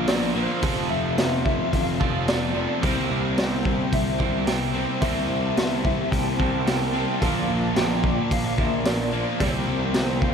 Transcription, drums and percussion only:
0.07 snare, open hi-hat
0.62 kick, open hi-hat
1.18 snare, open hi-hat
1.46 kick
1.73 kick, open hi-hat
2.01 kick
2.28 snare, open hi-hat
2.83 kick, open hi-hat
3.38 snare, open hi-hat
3.65 kick
3.93 kick, open hi-hat
4.20 kick
4.47 snare, open hi-hat
5.02 kick, open hi-hat
5.57 snare, open hi-hat
5.85 kick
6.12 kick, open hi-hat
6.40 kick
6.67 snare, open hi-hat
7.22 kick, open hi-hat
7.76 snare, open hi-hat
8.04 kick
8.31 kick, open hi-hat
8.58 kick
8.85 snare, open hi-hat
9.40 kick, open hi-hat
9.94 snare, open hi-hat
10.22 kick

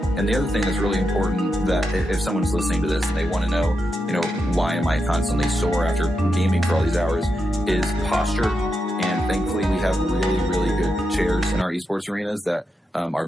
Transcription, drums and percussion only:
0.03 kick, cabasa
0.19 cabasa
0.33 cabasa
0.49 cabasa
0.63 finger snap, cabasa
0.79 cabasa
0.93 cabasa
1.09 cabasa
1.23 cabasa
1.39 cabasa
1.53 cabasa
1.69 cabasa
1.83 finger snap, cabasa
1.98 kick, cabasa
2.13 cabasa
2.29 cabasa
2.43 kick, cabasa
2.59 cabasa
2.73 cabasa
2.89 cabasa
3.03 finger snap, cabasa
3.19 cabasa
3.33 cabasa
3.49 cabasa
3.63 kick, cabasa
3.79 cabasa
3.93 cabasa
4.09 cabasa
4.23 finger snap, cabasa
4.38 kick, cabasa
4.53 cabasa
4.69 cabasa
4.83 kick, cabasa
4.99 cabasa
5.13 cabasa
5.29 cabasa
5.43 finger snap, cabasa
5.59 cabasa
5.73 cabasa
5.89 cabasa
6.03 cabasa
6.19 cabasa
6.33 cabasa
6.49 cabasa
6.63 finger snap, cabasa
6.78 kick, cabasa
6.93 cabasa
7.09 cabasa
7.23 kick, cabasa
7.39 djembe tone, cabasa
7.53 cabasa
7.69 cabasa
7.83 finger snap, cabasa
7.99 djembe bass, cabasa
8.13 cabasa
8.28 djembe tone, cabasa
8.43 kick, cabasa
8.59 cabasa
8.73 cabasa
8.89 cabasa
9.03 finger snap, cabasa
9.18 kick, cabasa
9.33 cabasa
9.48 djembe bass, cabasa
9.63 kick, cabasa
9.78 djembe tone, cabasa
9.93 cabasa
10.09 cabasa
10.23 finger snap, cabasa
10.39 djembe slap, djembe bass, cabasa
10.53 cabasa
10.68 djembe tone, cabasa
10.83 cabasa
10.98 djembe bass, cabasa
11.13 djembe tone, djembe bass, cabasa
11.29 cabasa
11.43 finger snap, cabasa
11.58 kick

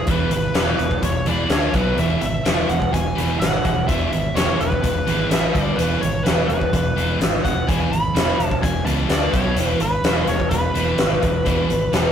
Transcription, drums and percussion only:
0.07 kick, closed hi-hat
0.31 closed hi-hat
0.55 snare, closed hi-hat
0.79 closed hi-hat
0.91 kick
1.03 kick, closed hi-hat
1.26 closed hi-hat
1.50 snare, closed hi-hat
1.74 kick, closed hi-hat
1.98 closed hi-hat
2.21 closed hi-hat
2.46 snare, closed hi-hat
2.69 closed hi-hat
2.82 kick
2.94 kick, closed hi-hat
3.18 closed hi-hat
3.42 snare, closed hi-hat
3.65 kick, closed hi-hat
3.89 kick, closed hi-hat
4.13 closed hi-hat
4.37 snare, closed hi-hat
4.61 closed hi-hat
4.72 kick
4.84 kick, closed hi-hat
5.08 closed hi-hat
5.31 snare, closed hi-hat
5.55 kick, closed hi-hat
5.79 closed hi-hat
6.03 closed hi-hat
6.26 snare, closed hi-hat
6.50 closed hi-hat
6.61 kick
6.73 kick, closed hi-hat
6.98 closed hi-hat
7.21 snare, closed hi-hat
7.45 kick, closed hi-hat
7.69 kick, closed hi-hat
7.93 closed hi-hat
8.16 snare, closed hi-hat
8.40 closed hi-hat
8.51 kick
8.63 kick, closed hi-hat
8.87 closed hi-hat
9.10 snare, closed hi-hat
9.33 kick, closed hi-hat
9.57 closed hi-hat
9.80 closed hi-hat
10.04 snare, closed hi-hat
10.27 closed hi-hat
10.40 kick
10.51 kick, closed hi-hat
10.75 closed hi-hat
10.98 snare, closed hi-hat
11.23 kick, closed hi-hat
11.46 kick, closed hi-hat
11.70 closed hi-hat
11.93 snare, closed hi-hat

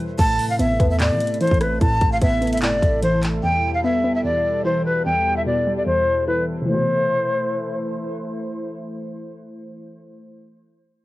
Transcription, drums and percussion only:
0.19 kick, closed hi-hat, crash
0.39 open hi-hat
0.59 closed hi-hat
0.80 kick, closed hi-hat
1.00 clap, closed hi-hat
1.20 closed hi-hat
1.27 closed hi-hat
1.34 closed hi-hat
1.41 closed hi-hat
1.47 kick, closed hi-hat
1.54 closed hi-hat
1.61 cross-stick, closed hi-hat
1.81 kick, closed hi-hat
2.01 kick, closed hi-hat
2.22 kick, closed hi-hat
2.42 closed hi-hat
2.47 closed hi-hat
2.53 closed hi-hat
2.58 closed hi-hat
2.62 clap, closed hi-hat
2.82 kick, closed hi-hat
3.03 closed hi-hat
3.23 clap, closed hi-hat

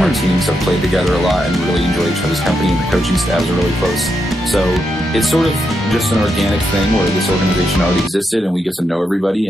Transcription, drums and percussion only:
0.15 open hi-hat
0.38 open hi-hat
0.61 snare, open hi-hat
0.84 kick, open hi-hat
1.07 kick, open hi-hat
1.30 kick, open hi-hat
1.43 snare
1.54 snare, open hi-hat
1.77 kick, open hi-hat
2.00 open hi-hat
2.24 open hi-hat
2.46 snare, open hi-hat
2.69 kick, open hi-hat
2.92 kick, open hi-hat
3.15 kick, open hi-hat
3.29 snare
3.39 snare, open hi-hat
3.62 kick, open hi-hat
3.86 open hi-hat
4.08 open hi-hat
4.31 snare, open hi-hat
4.53 kick, open hi-hat
4.76 kick
4.99 high tom
5.23 snare
5.45 mid tom
5.69 snare
5.79 mid tom
5.91 mid tom
6.02 mid tom
6.14 floor tom
6.27 snare
6.38 snare
6.49 floor tom
6.60 kick, crash
6.83 kick, crash
7.06 snare, crash
7.29 crash
7.52 crash
7.75 kick, crash
7.98 snare, crash

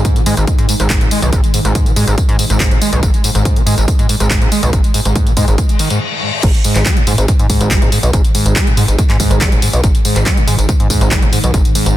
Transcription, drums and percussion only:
0.05 kick, closed hi-hat, tambourine
0.16 closed hi-hat, tambourine
0.26 open hi-hat, tambourine
0.37 closed hi-hat, tambourine
0.47 kick, closed hi-hat, tambourine
0.58 closed hi-hat, tambourine
0.69 open hi-hat, tambourine
0.80 closed hi-hat, tambourine
0.90 kick, clap, closed hi-hat, tambourine
1.01 closed hi-hat, tambourine
1.11 open hi-hat, tambourine
1.22 closed hi-hat, tambourine
1.33 kick, closed hi-hat, tambourine
1.44 closed hi-hat, tambourine
1.54 open hi-hat, tambourine
1.65 closed hi-hat, tambourine
1.75 kick, closed hi-hat, tambourine
1.86 closed hi-hat, tambourine
1.96 open hi-hat, tambourine
2.08 closed hi-hat, tambourine
2.18 kick, closed hi-hat, tambourine
2.29 closed hi-hat, tambourine
2.39 open hi-hat, tambourine
2.50 closed hi-hat, tambourine
2.60 kick, clap, closed hi-hat, tambourine
2.71 closed hi-hat, tambourine
2.82 open hi-hat, tambourine
2.93 closed hi-hat, tambourine
3.03 kick, closed hi-hat, tambourine
3.14 closed hi-hat, tambourine
3.24 open hi-hat, tambourine
3.35 closed hi-hat, tambourine
3.45 kick, closed hi-hat, tambourine
3.56 closed hi-hat, tambourine
3.67 open hi-hat, tambourine
3.78 closed hi-hat, tambourine
3.88 kick, closed hi-hat, tambourine
3.99 closed hi-hat, tambourine
4.09 open hi-hat, tambourine
4.20 closed hi-hat, tambourine
4.30 kick, clap, closed hi-hat, tambourine
4.42 closed hi-hat, tambourine
4.52 open hi-hat, tambourine
4.63 closed hi-hat, tambourine
4.73 kick, closed hi-hat, tambourine
4.84 closed hi-hat, tambourine
4.94 open hi-hat, tambourine
5.05 closed hi-hat, tambourine
5.16 kick, closed hi-hat, tambourine
5.27 closed hi-hat, tambourine
5.37 kick, open hi-hat, tambourine
5.48 closed hi-hat, tambourine
5.58 kick, closed hi-hat, tambourine
5.69 closed hi-hat, tambourine
5.79 open hi-hat, tambourine
5.90 closed hi-hat, tambourine
6.43 kick, closed hi-hat, tambourine, crash
6.54 closed hi-hat, tambourine
6.64 open hi-hat, tambourine
6.76 clap, closed hi-hat, tambourine
6.86 kick, clap, closed hi-hat, tambourine
6.97 closed hi-hat, tambourine
7.07 open hi-hat, tambourine
7.18 closed hi-hat, tambourine
7.28 kick, closed hi-hat, tambourine
7.39 closed hi-hat, tambourine
7.50 kick, open hi-hat, tambourine
7.61 closed hi-hat, tambourine
7.71 kick, clap, closed hi-hat, tambourine
7.82 closed hi-hat, tambourine
7.92 open hi-hat, tambourine
8.03 closed hi-hat, tambourine
8.13 kick, closed hi-hat, tambourine
8.24 closed hi-hat, tambourine
8.35 open hi-hat, tambourine
8.46 closed hi-hat, tambourine
8.56 kick, clap, closed hi-hat, tambourine
8.67 closed hi-hat, tambourine
8.77 open hi-hat, tambourine
8.88 closed hi-hat, tambourine
8.98 kick, closed hi-hat, tambourine
9.10 clap, closed hi-hat, tambourine
9.20 kick, open hi-hat, tambourine
9.31 closed hi-hat, tambourine
9.41 kick, clap, closed hi-hat, tambourine
9.52 closed hi-hat, tambourine
9.62 open hi-hat, tambourine
9.73 closed hi-hat, tambourine
9.84 kick, closed hi-hat, tambourine
9.95 closed hi-hat, tambourine
10.05 open hi-hat, tambourine
10.16 clap, closed hi-hat, tambourine
10.26 kick, clap, closed hi-hat, tambourine
10.37 closed hi-hat, tambourine
10.48 open hi-hat, tambourine
10.59 closed hi-hat, tambourine
10.69 kick, closed hi-hat, tambourine
10.80 closed hi-hat, tambourine
10.90 kick, open hi-hat, tambourine
11.01 closed hi-hat, tambourine
11.11 kick, clap, closed hi-hat, tambourine
11.22 closed hi-hat, tambourine
11.33 open hi-hat, tambourine
11.44 closed hi-hat, tambourine
11.54 kick, closed hi-hat, tambourine
11.65 closed hi-hat, tambourine
11.75 open hi-hat, tambourine
11.86 closed hi-hat, tambourine

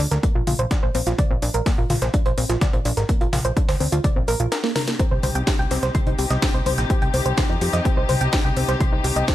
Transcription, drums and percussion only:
0.00 closed hi-hat
0.11 snare, closed hi-hat
0.23 kick, closed hi-hat
0.47 closed hi-hat, open hi-hat, mid tom
0.59 closed hi-hat
0.71 kick, snare, closed hi-hat
0.95 closed hi-hat, open hi-hat
1.07 snare, closed hi-hat
1.19 kick, closed hi-hat, mid tom
1.42 closed hi-hat, open hi-hat
1.54 closed hi-hat
1.66 kick, snare, closed hi-hat, open hi-hat
1.90 snare, closed hi-hat, open hi-hat, mid tom
2.02 snare, closed hi-hat
2.14 kick, closed hi-hat
2.26 closed hi-hat
2.38 closed hi-hat, open hi-hat
2.50 snare, closed hi-hat
2.61 kick, snare, closed hi-hat, mid tom
2.73 closed hi-hat
2.85 closed hi-hat, open hi-hat
2.97 snare, closed hi-hat
3.09 kick, closed hi-hat
3.21 closed hi-hat
3.33 snare, closed hi-hat, open hi-hat, mid tom
3.45 closed hi-hat
3.57 kick, closed hi-hat
3.69 snare, closed hi-hat, open hi-hat
3.80 open hi-hat
3.92 closed hi-hat
4.04 kick, closed hi-hat, mid tom
4.28 closed hi-hat, open hi-hat
4.40 closed hi-hat
4.52 snare, closed hi-hat
4.64 snare
4.76 snare, closed hi-hat, open hi-hat, mid tom
4.88 snare, closed hi-hat
4.99 kick, closed hi-hat
5.23 closed hi-hat, open hi-hat, mid tom
5.35 closed hi-hat
5.47 kick, snare, closed hi-hat, open hi-hat
5.71 snare, closed hi-hat, open hi-hat
5.83 snare, closed hi-hat
5.95 kick, closed hi-hat, mid tom
6.07 closed hi-hat
6.19 closed hi-hat, open hi-hat
6.30 snare, closed hi-hat
6.42 kick, snare, closed hi-hat
6.54 closed hi-hat
6.66 closed hi-hat, open hi-hat, mid tom
6.78 snare, closed hi-hat
6.90 kick, closed hi-hat
7.02 closed hi-hat
7.14 closed hi-hat, open hi-hat
7.26 closed hi-hat
7.38 kick, snare, closed hi-hat, mid tom
7.61 closed hi-hat, open hi-hat
7.73 snare, closed hi-hat
7.85 kick, closed hi-hat
8.09 closed hi-hat, open hi-hat, mid tom
8.21 closed hi-hat
8.33 kick, snare, closed hi-hat
8.57 closed hi-hat, open hi-hat
8.69 snare, closed hi-hat
8.80 kick, closed hi-hat, mid tom
9.04 closed hi-hat, open hi-hat
9.16 closed hi-hat
9.28 kick, snare, closed hi-hat, open hi-hat

